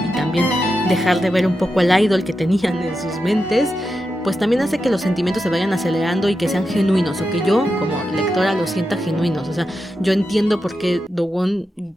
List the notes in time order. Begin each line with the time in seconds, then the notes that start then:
Already playing: G1 G2 A3
0.13 B3 E4 G4 B5
0.37 A1 A2 C4 C6
0.50 B3 B5
0.62 A3 C4 E4 F#4 A5
0.87 A1 A2 F#3 F#5
1.00 F#3 F#5
1.12 E3 C4 E4 F#4 E5
1.38 B1 B2 D#3 D#5
1.64 B3 D#4 F#4
1.90 B1 B2
2.16 B3 D#4 F#4
2.40 E2
2.62 B3 E4 G4 B4
2.86 B3 D4 E4 G4 D5
3.10 B3 E4 G4 E5
3.32 E2 F#4 F#5
3.60 B3 D#4 A4
3.83 B3 D#4 A4 B4
4.08 B3 D#4 A4
4.31 E2
4.55 G3 B3 E4 G4
4.77 B3 E4 G4 B4
5.00 B3 D4 E4 G4 D5
5.24 G2 E4 E5
5.50 B3 E4 G4
5.71 B3 E4 G4 B4
5.98 B3 E4 G4
6.21 E2
6.44 B3 C#4 E4 G#4 C#5
6.67 F#2 D#4 D#5
6.93 B3 D#4 E4 A4 E5
7.17 G#2 G#4 G#5
7.40 B3 E4 F#4 F#5
7.44 G#4
7.65 F#2 G#4 G#5
7.89 B3 D#4 A4 B4 A5
8.14 G#2 G#4 G#5
8.27 F#4 F#5
8.39 B3 E4 B4 E5
8.63 A2 D#4 D#5
8.89 F#3 C#4 E4 A4 C#5
9.15 B1 B3 B4
9.44 B3 E4 G#4
9.69 B1
9.95 B3 D#4 F#4
10.20 E2 B5
10.37 B3
10.46 C#6
10.54 E4
10.69 G#4 D#6
10.82 C#6
10.87 B3
11.03 E4